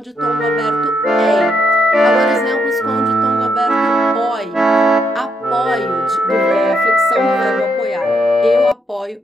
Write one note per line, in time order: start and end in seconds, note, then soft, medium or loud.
0.18 0.84 D3 medium
0.18 0.39 A4 medium
0.40 0.63 A#4 medium
0.61 1.06 A4 medium
1.04 1.49 A3 soft
1.04 1.49 D4 medium
1.04 1.49 F4 medium
1.04 1.29 C5 medium
1.27 1.43 D5 medium
1.42 1.50 F5 medium
1.49 1.95 E5 loud
1.92 2.36 A3 medium
1.92 2.37 D4 medium
1.92 2.37 F4 medium
1.92 2.17 D5 medium
2.15 2.38 C5 medium
2.36 2.82 A#4 medium
2.80 3.46 A2 medium
2.80 4.55 A4 medium
3.67 4.11 A3 medium
3.67 4.11 C#4 medium
3.67 4.11 E4 medium
4.54 4.98 A3 medium
4.54 4.98 C#4 medium
4.54 4.98 E4 medium
5.42 6.07 C3 medium
5.42 5.67 A4 medium
5.66 5.77 A#4 medium
5.78 5.88 A#4 medium
5.86 6.31 A4 medium
6.28 6.72 G3 medium
6.28 6.72 C4 medium
6.28 6.72 E4 medium
6.28 6.53 C5 medium
6.51 6.75 D5 medium
6.73 7.18 E5 loud
7.16 7.59 G3 medium
7.16 7.59 C4 soft
7.16 7.59 G4 medium
7.16 7.37 C5 medium
7.38 7.58 A#4 medium
7.59 8.04 C5 medium
8.02 8.68 A#2 medium
8.02 8.72 D5 medium